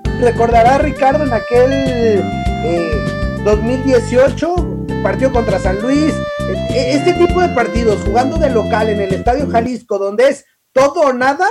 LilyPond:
<<
  \new Staff \with { instrumentName = "Soprano saxophone" } { \time 4/4 \key g \mixolydian \tempo 4 = 99 a'8. c''8. d''4~ d''16 e''8. f''8~ | f''8 d''4 a'2 r8 | a'8. c''8. d''4~ d''16 e''8. f''8~ | f''8 c''4 e''2 r8 | }
  \new Staff \with { instrumentName = "Tine electric piano" } { \time 4/4 \key g \mixolydian <f a c' g'>8 <f a c' g'>4. r4. <f a c' g'>8 | <f a c' g'>8 <f a c' g'>4. r4. <e c' d' a'>8~ | <e c' d' a'>8 <e c' d' a'>4. r4. <e c' d' e'>8 | <g e' f' a'>8 <g e' f' c''>4. r4. <g e' f' a'>8 | }
  \new Staff \with { instrumentName = "Fretless electric bass" } { \clef bass \time 4/4 \key g \mixolydian g,,8. f,,8 g,,16 r16 c,16 g,,16 r16 g,,8 f,,16 g,8 c,16 | c,8 r16 g,,8 c,8 d,16 g,,4 g,,16 r16 c,8 | c,8. a,,8 c,16 r16 e,16 c,16 r16 c,8 a,,16 c8 e,16 | f,8 r16 f,8 a,8 c,16 f,4 f,16 r16 f,8 | }
  \new DrumStaff \with { instrumentName = "Drums" } \drummode { \time 4/4 <cymc bd>8 <hh sn>16 <bd sn>16 <hh sn>16 <hh bd>16 <hh sn>8 hh8 hh16 hh16 <hh sn>8 hh16 hh16 | <hh bd>8 <hh sn>16 <hh bd>16 <hh sn>16 <hh bd>16 hh16 <hh bd>16 hh16 hh16 hh16 <hh sn>16 <hh sn>16 hh16 <hh bd>8 | hh16 sn16 hh16 bd16 <hh sn>16 <hh bd>16 hh8 hh8 hh16 <hh sn>16 <hh sn>8 hh16 hh16 | <hh bd>8 hh16 <hh bd>16 <hh sn>16 <hh bd>16 <hh sn>16 <hh bd>16 hh16 hh16 hh16 hh16 <hh sn>16 <hh bd>16 hh8 | }
>>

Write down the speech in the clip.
Recordará Ricardo en aquel eh, 2018, partido contra San Luis, eh, e, este tipo de partidos, jugando de local en el Estadio Jalisco, donde es todo o nada,